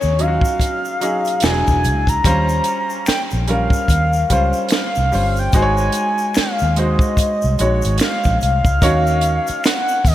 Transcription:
Already playing: F#3 C#4 D#4 G#4 C#5
0.02 D#2, shaker
0.19 F#3 C#4 D#4 F4 F5, closed hi-hat
0.28 F#4
0.41 kick, shaker
0.60 kick, closed hi-hat, shaker
0.85 shaker
1.01 F#3 C#4 D#4 G#4, closed hi-hat, shaker
1.25 closed hi-hat, shaker
1.40 E1 F#3 D4 E4 G#5, finger snap, snare, closed hi-hat, shaker
1.45 F#4
1.51 G#4
1.67 E1, kick, shaker
1.84 C#2, closed hi-hat, shaker
2.07 A#5, kick, closed hi-hat, shaker
2.24 D#2 G3 C#4 F4 C5, kick, closed hi-hat, shaker
2.49 shaker
2.64 closed hi-hat, shaker
2.90 shaker
3.06 G5, finger snap, muted fingered electric bass stroke, snare, closed hi-hat, shaker
3.31 A#1, shaker
3.48 G3 C#4 F4 A#4 F5, closed hi-hat
3.70 kick, shaker
3.88 D#2, kick, closed hi-hat, shaker
4.13 shaker
4.30 C#2 G3 C#4 F4 C5, kick, closed hi-hat, shaker
4.53 shaker
4.69 finger snap, snare, closed hi-hat, shaker
4.73 F5
4.95 C2, shaker
5.12 G1 G3 C#4 F4 C5, open hi-hat, shaker
5.36 G5, shaker
5.52 G#1 G#3 D#4 F#4 C5 G#5, kick, closed hi-hat, shaker
5.62 C#5
5.78 shaker
5.92 closed hi-hat, shaker
6.18 shaker
6.34 F5, finger snap, muted fingered electric bass stroke, snare, closed hi-hat, shaker
6.59 D#2, shaker
6.76 G#3 D#4 F#4 C5 D#5, closed hi-hat
6.99 kick, shaker
7.17 kick, closed hi-hat, shaker
7.42 C2, shaker
7.59 A#1 G#3 D#4 F#4 C#5, closed hi-hat, shaker
7.82 G#1, closed hi-hat, shaker
7.98 F5, finger snap, snare, closed hi-hat, shaker
8.24 A#1, kick, shaker
8.41 C2 F5, closed hi-hat, shaker
8.65 C#2, kick, shaker
8.82 D#2 A#3 C#4 D#4 F#4 C#5, kick, closed hi-hat, shaker
9.07 shaker
9.21 closed hi-hat, shaker
9.47 muted fingered electric bass stroke, closed hi-hat, shaker
9.64 F#5, finger snap, snare, closed hi-hat, shaker
9.88 shaker
10.05 D#2 D#5, kick, open hi-hat, shaker

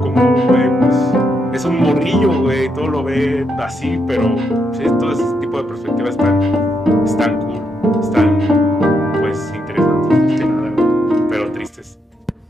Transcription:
Already playing: D2 G2 D3 A3 A4
0.15 C3 B3
0.48 G3 C4
0.80 C3 D4
1.13 G3 C4
1.65 E4
1.78 C3 D4
2.12 F2 G3
2.46 C3
2.81 F2
3.15 C3
3.49 G5
3.83 F2
4.17 A#2 C4
4.50 A#3
4.84 A#3 C4 D4 F4
5.19 F4
5.87 A#3 C4 D4
6.19 G2 D4
6.53 D4
6.86 G3 A3 A#3 D#4
7.19 D4
7.83 G3 A3 A#3
8.16 G2 D#4
8.50 D4
8.80 D#3 G3 A#3 G4
9.14 G4
9.77 D#3 G3 A#3 F4
10.10 C3 D#4
10.42 D#4
10.77 A#3 C4 D#4 F4
11.10 D#4

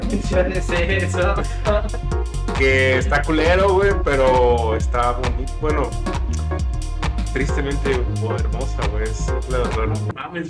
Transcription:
Already playing: F#1 F4 A#4 F5 C#6
0.02 snare
0.10 open hi-hat
0.24 F#1 C#5, snare, open hi-hat
0.32 F4 F#4 G#4 A#4 A#5, kick, closed hi-hat
0.51 F#1 G#5, open hi-hat
0.69 F4 F#4 G#4 A#4, snare, closed hi-hat
0.77 kick, clap, closed hi-hat
0.91 F#2
1.00 open hi-hat
1.14 F4 F#4 G#4 A#4
1.22 kick, closed hi-hat
1.36 F#1, closed hi-hat
1.44 open hi-hat
1.67 F#1, kick, clap, closed hi-hat
1.89 open hi-hat
2.03 F#1
2.11 F4 F#4 G#4 A#4, kick, closed hi-hat
2.26 open hi-hat
2.34 F#1, open hi-hat
2.48 F4 F#4 G#4 A#4, snare, closed hi-hat
2.56 kick, clap, closed hi-hat
2.70 F#2
2.79 open hi-hat
2.93 F4 F#4 G#4 A#4
3.01 kick, closed hi-hat
3.15 F#1, closed hi-hat
3.24 open hi-hat
3.38 F4 F#4 G#4 A#4
3.46 D#2, kick, clap, closed hi-hat
3.60 snare
3.68 D#4, open hi-hat
3.82 D#1, snare, open hi-hat
3.90 D#4 F4 F#4 A#4 C#5, kick, closed hi-hat
4.13 D#1, open hi-hat
4.27 D#4 F4 F#4 C#5, snare, closed hi-hat
4.35 kick, clap, closed hi-hat
4.49 D#2
4.58 open hi-hat
4.72 D#4 F4 F#4 C#5
4.80 kick, closed hi-hat
4.94 D#1, closed hi-hat
5.03 open hi-hat
5.25 D#1, kick, clap, closed hi-hat
5.47 open hi-hat
5.61 D#1
5.70 D#4 F4 F#4 C#5, kick, closed hi-hat
5.84 open hi-hat
5.92 D#1, open hi-hat
6.06 D#4 F4 F#4 C#5, snare, closed hi-hat
6.15 kick, clap, closed hi-hat
6.29 D#2
6.37 open hi-hat
6.51 D#4 F4 F#4 C#5
6.59 kick, closed hi-hat
6.73 D#1, closed hi-hat
6.82 open hi-hat
7.04 G#1, kick, clap, closed hi-hat
7.18 snare
7.26 G#4, open hi-hat
7.41 G#1, snare, open hi-hat
7.49 F#4 G#4 A#4 C5, kick, closed hi-hat
7.56 D#5
7.67 G#1 A#5, open hi-hat
7.85 F#4 G#4 A#4 C5, snare, closed hi-hat
7.94 C6, kick, clap, closed hi-hat
8.08 G#2
8.16 open hi-hat
8.30 F#4 G#4 A#4 C5
8.38 kick, closed hi-hat
8.52 G#1, closed hi-hat
8.61 open hi-hat
8.83 G#1, kick, clap, closed hi-hat
9.06 open hi-hat
9.20 G#1
9.28 F#4 G#4 A#4 C5, kick, closed hi-hat
9.42 open hi-hat
9.50 G#1, open hi-hat
9.64 F#4 G#4 A#4 C5, snare, closed hi-hat
9.73 kick, clap, closed hi-hat
9.87 G#2
9.95 open hi-hat

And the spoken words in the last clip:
menciones eso. Que está culero, güey, pero está bonito. Bueno, tristemente hermosa, güey. Es la- la- No mames,